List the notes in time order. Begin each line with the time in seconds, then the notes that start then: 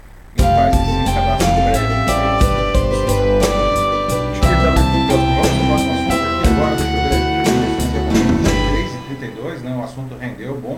0.38 F1 F3 G3 C4 G4 A4 F5, kick, closed hi-hat
0.55 C4 G4 A4
0.73 F1 A5, kick, closed hi-hat
0.88 C4 G4 A4
1.05 F1 G3 C4 G4 A4 G5, closed hi-hat
1.39 F1 F3 G3 C4 G4 A4 F5, snare, closed hi-hat
1.56 C4 G4 A4
1.73 A1 E5, closed hi-hat
1.90 C4 G4 A4
2.07 A1 G3 C4 G4 A4 D5, closed hi-hat
2.39 G1 G3 D4 G4 B4, kick, closed hi-hat
2.57 D4 G4 B4
2.74 G1 C5, kick, closed hi-hat
2.91 D4 G4 B4
3.07 G1 G3 D4 G4 B4, closed hi-hat
3.40 G3 D4 G4 B4 D5, snare, closed hi-hat
3.57 D4 G4 B4
3.75 G1, closed hi-hat
3.92 D4 G4 B4
4.08 B1 G3 D4 G4 B4, closed hi-hat
4.42 C2 C3 E3 G3 C4 E4 C5 E5, kick, closed hi-hat
4.60 G3 C4 E4 C5
4.76 C2 A5, kick, closed hi-hat
4.92 G3 C4 E4 C5
5.08 C2 G3 C4 E4 C5 G5, closed hi-hat
5.42 C2 C3 E3 G3 C4 E4 C5, snare, closed hi-hat
5.59 G3 C4 E4 C5
5.76 E2, closed hi-hat
5.92 G3 C4 E4 C5
6.09 E2 G3 C4 E4 C5 E5, closed hi-hat
6.43 D2 D3 A3 E4 F#4 A4 F#5, kick, closed hi-hat
6.62 E4 F#4 A4
6.78 D2, closed hi-hat
6.96 E4 F#4 A4
7.11 D2 A3 E4 F#4 A4, closed hi-hat
7.44 D3 A3 E4 F#4 A4, snare, closed hi-hat
7.61 E4 F#4 A4
7.78 D2, closed hi-hat
7.94 E4 F#4 A4
8.10 F#1 A3 E4 F#4 A4, snare
8.29 floor tom
8.44 G1 G3 D4 G4 B4 B5, snare, floor tom